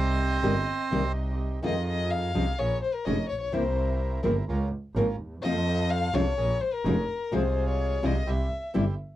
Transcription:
Already playing: C2 C4 D#4 G4 C5 D#5
0.42 G1 C3 D#3 G3 C4 D#4 G4
0.91 C2 C3 D#3 G3 C4 D#4 G4
1.62 F2 C3 D#3 G#3 C4 D#4 F4 G#4 D#5
1.87 D#5
2.11 F5
2.34 C2 F3 G#3 C#4 D#4 F4 G#4
2.58 A#1 C#4 G#4 A#4 C#5
2.82 C5
2.94 A#4
3.05 F1 F3 G#3 C#4 F4 G#4 A#4 D#5
3.29 A#1 C#5
3.41 C#5
3.52 C2 C3 E3 A#3 C4 E4 A#4 C5
4.23 G1 C#3 F3 A#3 C4 E4 F4 A#4
4.48 C#2 C#4 F4 A#4
4.95 G#1 C#3 F3 A#3 C#4 F4 A#4
5.19 D#2
5.42 F2 C3 F3 A3 C4 F4 A4 D#5
5.90 F5
6.13 C2 F3 G#3 C4 C#4 F4 A4 C#5
6.37 A#1 C#4 G#4 A#4
6.61 C5
6.73 A#4
6.84 F1 F3 G#3 C#4 F4 G#4 A#4
7.32 C2 C3 F3 G#3 C4 F4 G#4 C5
7.68 C#5
8.03 C2 C3 E3 G3 C4 E4 F4 G#4 D#5
8.26 C2 C4 E4 G4 E5
8.74 G1 C3 E3 G3 C4 E4 G4

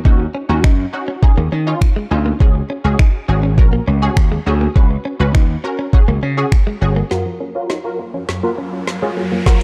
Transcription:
0.05 D#2 C#4 D#4 F#4, kick
0.20 muted clean electric guitar stroke
0.35 C#4
0.49 D#2 C#4 D#4 F#4
0.64 F#2 D#4, finger snap, kick
0.93 C#4 D#4 F#4, muted clean electric guitar stroke
1.08 C#4
1.22 C#4 D#4 G#4, muted clean electric guitar stroke, kick
1.37 D#2 A#3
1.52 D#3 C#4
1.67 C#4 D#4 F4
1.81 finger snap, kick
1.96 G#3
2.11 D2 C#4 D#4 F4, muted clean electric guitar stroke
2.26 A#3
2.40 C#2 C#4 F#4 G#4, kick
2.55 muted clean electric guitar stroke
2.70 C#4
2.84 C#2 C#4 F#4 G#4
2.99 D#4, finger snap, kick
3.28 G#1 C#4 F#4 G#4, muted clean electric guitar stroke
3.43 C#4
3.58 A#1 C#4 F#4 A#4, muted clean electric guitar stroke, kick
3.73 A#3
3.88 C#2 C#4
4.02 C#4 F#4 G#4
4.17 D#2, finger snap, kick
4.32 G#3
4.46 D2 C#4 F#4 G#4, muted clean electric guitar stroke
4.61 A#3
4.75 C#2 C#4 F#4 B4, kick
4.91 muted clean electric guitar stroke
5.05 C#4
5.20 C#2 C#4 F#4 B4
5.35 D#2 D#4, finger snap, kick
5.64 C#4 F#4 A#4, muted clean electric guitar stroke
5.79 C#4
5.93 C#4 F#4 G#4, muted clean electric guitar stroke, kick
6.08 C#2 A#3
6.23 C#3 C#4
6.37 C#4 F#4 G#4
6.52 finger snap, kick
6.67 G#3
6.81 G1 C#4 F#4 G#4, muted clean electric guitar stroke
6.96 A#3
7.11 F#2 F#3 F4 F#4 A#4 F5, snare, riser
7.26 F3, muted clean electric guitar stroke
7.40 A#3 C#4
7.55 C#4 F4 F#4 A#4
7.70 D#4, snare
7.84 F4 F#4 A#4
7.99 A#3, muted clean electric guitar stroke
8.14 F3 C#4
8.29 F#2, muted clean electric guitar stroke, snare
8.43 F3 A#3 F4 F#4 A#4
8.58 C#4
8.73 C#4
8.87 snare
9.02 G#3 C#4 F4 F#4 G#4
9.17 A#3, muted clean electric guitar stroke
9.32 F3 A#3
9.46 F#2 D#4 F4 F#4 A#4, kick, snare

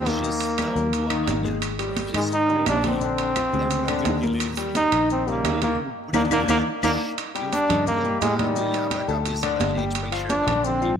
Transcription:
Already playing: D#2
0.06 D#3 A#3 D#4, high conga, high timbale, maracas
0.23 D#3 D#4, high conga, maracas
0.41 high conga, high timbale, maracas
0.58 G3 G4, high conga, high timbale, low timbale, claves, maracas
0.75 D#2 A#3 A#4, high conga, maracas
0.93 high conga, high timbale, maracas
1.10 D#3 D#4, high conga, high timbale, claves, maracas
1.27 G#1, high conga, high timbale, low timbale, maracas
1.44 G#3 G#4, high conga, maracas
1.62 high conga, high timbale, claves, maracas
1.79 G3 G4, high conga, high timbale, maracas
1.97 high conga, high timbale, low timbale, maracas
2.14 G#2 D#3 G#3 D#4, high conga, high timbale, claves, maracas
2.32 D#4, high conga, maracas
2.49 G3 G4, high conga, maracas
2.66 A#1 D4, high conga, high timbale, low timbale, claves, maracas
2.84 D3 C4 D4, high conga, high timbale, maracas
3.01 D3 D4, high conga, maracas
3.18 high conga, high timbale, maracas
3.36 F3 F4, high conga, high timbale, low timbale, claves, maracas
3.53 D2 G#3 G#4, maracas
3.71 high conga, high timbale, maracas
3.88 D3 D4, high conga, high timbale, claves, maracas
4.05 D#2, high conga, high timbale, low timbale, maracas
4.23 A#3 A#4, high conga, maracas
4.40 high conga, high timbale, claves, maracas
4.57 G3 G4, high conga, high timbale, maracas
4.75 D#4, high conga, high timbale, low timbale, maracas
4.92 A#1 D#3 D#4, high timbale, claves, maracas
5.10 C4, high conga, maracas
5.27 G3 A#3 G4, high conga, maracas
5.44 D#2, high conga, high timbale, low timbale, claves, maracas
5.62 D#3 A#3 D#4, high conga, high timbale, maracas
6.13 D#2 A#3 D4 D#4, high conga, high timbale, claves, maracas
6.30 D#2 A#3 D4 D#4, high conga, high timbale, claves, maracas
6.48 D#2 A#3 D4 D#4, high conga, high timbale, claves, maracas
6.83 D#2 A#3 D4 D#4, high conga, high timbale, claves, maracas
7.18 high conga, high timbale, maracas
7.35 G3 G4 G5, high conga, high timbale, maracas
7.53 D4, high conga, high timbale, low timbale, maracas
7.69 G2 D#3 D#4 D#5, high conga, low conga, high timbale, maracas
7.87 A#3, high conga, low conga, maracas
8.04 G3 G4 G5, high conga, maracas
8.21 A2 G#3, high conga, high timbale, low timbale, maracas
8.39 D#3 G3 D#4 D#5, high conga, high timbale, maracas
8.56 D#3 D#4 D#5, maracas
8.73 high conga, high timbale, maracas
8.90 G3 G4 G5, high conga, high timbale, low timbale, maracas
9.07 D2 A3 A4 A5, high conga, maracas
9.25 high conga, high timbale, maracas
9.42 D3 D4 D5, high conga, high timbale, maracas
9.60 G1, high conga, high timbale, low timbale, maracas
9.77 G3 G4 G5, high conga, maracas
9.95 high conga, high timbale, maracas
10.12 F3 F4 F5, high conga, high timbale, maracas
10.30 D4, high conga, high timbale, low timbale, maracas
10.47 A#1 D3 D4 D5, high conga, low conga, high timbale, maracas
10.64 C4, high conga, maracas
10.81 F3 F4 F5, high conga, maracas

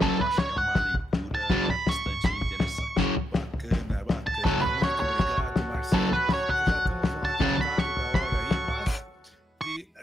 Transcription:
0.00 F#2 C#3 F#3 A4, kick, snare, floor tom
0.20 B4, floor tom
0.38 C#5, snare, floor tom
0.57 F#5, floor tom
0.75 kick, snare, floor tom
0.94 kick, floor tom
1.13 snare, floor tom
1.31 A5, floor tom
1.50 F#2 C#3 F#3, kick, snare, floor tom
1.69 B5, floor tom
1.87 C#6, snare, floor tom
2.06 floor tom
2.24 C#6, kick, snare, floor tom
2.41 kick, floor tom
2.60 snare, floor tom
2.78 floor tom
2.96 F#2 C#3 F#3, kick, snare, floor tom
3.16 floor tom
3.34 snare, floor tom
3.54 floor tom
3.71 kick, snare, floor tom
3.90 kick, floor tom
4.09 snare, floor tom
4.27 A5, floor tom
4.44 F#2 C#3 F#3 F#4 A4 C#5, kick, snare, floor tom
4.62 B4, floor tom
4.82 C#5, snare, floor tom
5.00 C#5, floor tom
5.19 kick, snare, floor tom
5.38 kick, floor tom
5.56 snare, floor tom
5.74 floor tom
5.92 F#2 C#3 F#3 A4, kick, snare, floor tom
6.11 B4, floor tom
6.29 snare, floor tom
6.33 C#5
6.49 F#5, floor tom
6.67 kick, snare, floor tom
6.86 kick, floor tom
7.03 snare, floor tom
7.23 A5, floor tom
7.40 F#2 C#3 F#3 F#4 A4 C#5, kick, snare, floor tom
7.58 B5, floor tom
7.78 C#6, snare, floor tom
7.97 floor tom
8.14 C#6, kick, snare, floor tom
8.32 kick, floor tom
8.51 snare, floor tom
8.68 floor tom
8.86 kick, crash
9.61 C#6

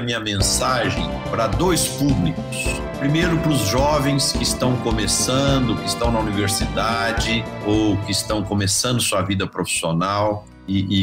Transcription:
0.39 C2 G3 C4 D4 E4 A#4 D5 E5 G5 C6, kick, closed hi-hat
0.55 muted clean electric guitar stroke, closed hi-hat
0.68 C3, muted clean electric guitar stroke, closed hi-hat, muted conga
0.83 C3 G3 C4 E4 C5, closed hi-hat
0.97 C2, kick, snare, high conga
1.11 G3 C4 E4 A#4, closed hi-hat
1.25 C3, muted clean electric guitar stroke, closed hi-hat, low conga
1.39 muted clean electric guitar stroke, closed hi-hat
1.53 C2 C4 C5, kick, closed hi-hat, muted conga
1.68 G3 C4 E4 C5, closed hi-hat
1.81 C3 G3 C4 E4 C5, closed hi-hat, muted conga
1.96 muted clean electric guitar stroke, closed hi-hat
2.09 C2 G3 C4 E4 C5, kick, snare, high conga
2.24 muted clean electric guitar stroke, closed hi-hat, high conga
2.36 C3, muted clean electric guitar stroke, open hi-hat, high conga
2.51 G3 C4 E4 A#4, closed hi-hat
2.65 D2 F3 C4 D4 E4 A4 C5 D5 E5 D6, kick, closed hi-hat
2.80 muted clean electric guitar stroke, closed hi-hat
2.93 D3, muted clean electric guitar stroke, closed hi-hat, muted conga
3.07 D3 F3 C4 E4 C5, closed hi-hat
3.22 D2, kick, snare, high conga
3.35 F3 C4 E4 A4, closed hi-hat
3.49 D3, muted clean electric guitar stroke, closed hi-hat, low conga
3.64 muted clean electric guitar stroke, closed hi-hat
3.78 D2, kick, closed hi-hat, muted conga
3.93 F3 C4 E4 C5, closed hi-hat
4.06 D3 F3 C4 E4 C5, closed hi-hat, muted conga
4.20 muted clean electric guitar stroke, closed hi-hat
4.34 D2 F3 C4 E4 C5, kick, snare, high conga
4.49 muted clean electric guitar stroke, closed hi-hat, high conga
4.61 G2 F3 A#3 D4 F4 G4 F5 G5 D6, open hi-hat, high conga
4.76 A#3 D4 F4 A#4, closed hi-hat
4.91 A#3 D4 F4 A#4, kick, closed hi-hat
5.05 muted clean electric guitar stroke, closed hi-hat
5.19 G2, muted clean electric guitar stroke, closed hi-hat, muted conga
5.34 G2 A#3 D4 F4 C5, closed hi-hat
5.47 G1, kick, snare, high conga
5.62 A#3 D4 F4 A#4, closed hi-hat
5.76 G2, closed hi-hat, low conga
5.91 muted clean electric guitar stroke, closed hi-hat
6.04 G1, muted clean electric guitar stroke, kick, closed hi-hat, muted conga
6.20 A#3 D4 F4 C5, closed hi-hat
6.32 G2 A#3 D4 F4 G4 C5 G5, closed hi-hat
6.47 muted clean electric guitar stroke, closed hi-hat
6.60 G1 A#3 D4 F4 C5, kick, snare, high conga
6.76 muted clean electric guitar stroke, closed hi-hat, high conga
6.88 G2, muted clean electric guitar stroke, snare, open hi-hat, high conga
7.04 A#3 D4 F4 A#4, closed hi-hat
7.16 A#1 F3 A#3 D4 E4 A4 D5 E5 A5, kick, closed hi-hat
7.32 muted clean electric guitar stroke, closed hi-hat
7.45 A#2, muted clean electric guitar stroke, closed hi-hat, muted conga
7.60 A#2 F3 A#3 D4 A#4, closed hi-hat
7.74 A#1, kick, snare, high conga
7.89 F3 A#3 D4 A4, closed hi-hat
8.01 A#2, muted clean electric guitar stroke, closed hi-hat, low conga
8.16 muted clean electric guitar stroke, closed hi-hat
8.30 F2, kick, closed hi-hat, muted conga
8.44 F3 A#3 D4 A#4, closed hi-hat
8.57 A#2 F3 A#3 D4 A#4 D5, closed hi-hat, muted conga
8.73 muted clean electric guitar stroke, closed hi-hat
8.85 G#1 F3 A#3 D4 A#4, kick, snare, high conga
9.00 muted clean electric guitar stroke, high tom
9.14 A1, muted clean electric guitar stroke, mid tom, high conga
9.29 F3 A#3 D4 A4, floor tom

